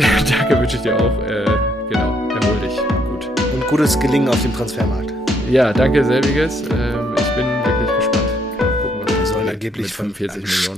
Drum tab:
SD |--------|--o---o-|--o---o-|--o---o-|
BD |o-o-o-o-|o-o-o-o-|o-o-o-o-|o-o-o-o-|

SD |--o---o-|
BD |o-o-o-o-|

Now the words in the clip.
Danke wünsche ich dir auch. Äh, genau, erhol dich. Gut. und gutes Gelingen auf dem Transfermarkt. Ja, danke selbiges. Ähm, ich bin wirklich gespannt. Mal gucken, was Wir sollen angeblich von 45 einem Millionen.